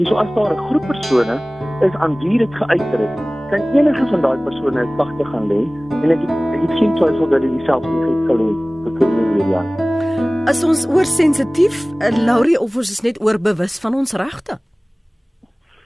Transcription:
\new Staff \with { instrumentName = "Steel-string acoustic guitar" } { \time 4/4 \key d \mixolydian \tempo 4 = 77 << { fis'8 g'8 g16 a2~ a16 <a d' fis'>8 | d'8 e'8 b2~ b8 <b d'>8 | e'8 e'8 gis2~ gis8 <gis d' e'>8 | d'8 e'8 b2~ b8 <b d'>8 | } \\ { d,2 d2 | d,2 d2 | e,2 e2 | g,2 d2 | } >> }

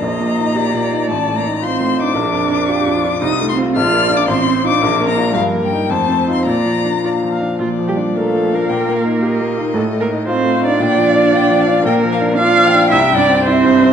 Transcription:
<<
  \new Staff \with { instrumentName = "Violin" } { \time 2/4 \key bes \major \tempo 4 = 113 bes''2 | a''8 bes''8 c'''8. d'''16~ | d'''2 | ees'''8 c'''8 f'''8. d'''16 |
c'''8. d'''8. bes''8 | f''8 g''8 a''8. c'''16 | bes''4. r8 | d''4 f''4 |
g''8 f''8 ees''4~ | ees''4 f''4 | g''8 f''8 g''8 f''8 | \key bes \lydian g''8 f''8 d''8 g''8~ |
g''4 e''4 | }
  \new Staff \with { instrumentName = "Viola" } { \time 2/4 \key bes \major ees''4 d''4~ | d''4 c''4 | bes'4 g'8 f'8~ | f'4 d''4 |
c''4 bes'4 | bes'4 c''4 | d''4 d''8 f''8 | f'8 g'8 a'8. bes'16~ |
bes'2 | a'8 bes'8 c''8. d''16~ | d''2 | \key bes \lydian bes'4 f''4 |
e''8 d''8 c''4 | }
  \new Staff \with { instrumentName = "Grand piano" } { \time 2/4 \key bes \major \tuplet 3/2 { bes,,8 bes,8 ees'8 g'8 bes,8 ees'8 } | \tuplet 3/2 { a,,8 a,8 ees'8 f'8 a,8 ees'8 } | \tuplet 3/2 { bes,,8 f,8 d'8 f'8 f,8 d'8 } | \tuplet 3/2 { c,8 a8 <c' f'>8 bes,,8 bes8 <d' f'>8 } |
\tuplet 3/2 { a,,8 c'8 <ees' f'>8 bes,,8 bes8 <d' f'>8 } | \tuplet 3/2 { g,8 bes8 ees'8 f,8 c'8 <ees' f'>8 } | \tuplet 3/2 { bes,8 f8 d'8 f'8 f8 d'8 } | \tuplet 3/2 { bes,8 f8 d'8 bes'8 f8 d'8 } |
\tuplet 3/2 { bes,8 bes8 ees'8 g'8 bes8 ees'8 } | \tuplet 3/2 { a,8 a8 ees'8 f'8 a8 ees'8 } | \tuplet 3/2 { bes,8 f8 d'8 f'8 f8 d'8 } | \key bes \lydian \tuplet 3/2 { bes,8 f8 d'8 f'8 f8 d'8 } |
\tuplet 3/2 { c,8 g,8 c'8 e'8 g,8 c'8 } | }
  \new Staff \with { instrumentName = "Cello" } { \time 2/4 \key bes \major bes2 | a8 bes8 c'8. d'16~ | d'2 | ees'8 c'8 f'8. d'16 |
c'8. d'8. bes8 | f8 g8 a8. c'16 | bes4. r8 | f8 g8 a8. bes16~ |
bes2 | a8 bes8 c'8. d'16~ | d'2 | \key bes \lydian bes4 f'4 |
e'8 d'8 c'4 | }
>>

